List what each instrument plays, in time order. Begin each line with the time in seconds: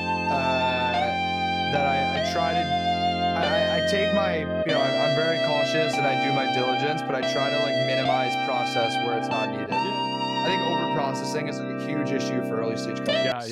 Already playing: tonewheel organ F2 A3 C4 D#4 G4, lead electric guitar A5
0.94 lead electric guitar G5
1.76 lead electric guitar G5
2.17 lead electric guitar F5
3.43 lead electric guitar D#5
4.69 tonewheel organ C3 A#3 D4 E4 G4, lead electric guitar E5
5.94 lead electric guitar G5
7.23 lead electric guitar E5
8.05 lead electric guitar G5
9.31 lead electric guitar A5
9.69 tonewheel organ C3 G3 A#3 D4 E4, lead electric guitar A#5
13.09 lead electric guitar E5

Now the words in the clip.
Uh that I, I try to I, I take my you know I'm, I'm very cautious and I do my diligence, but I try to like minimize process where it's not needed. Yeah. I think over processing is like a huge issue for early stage companies.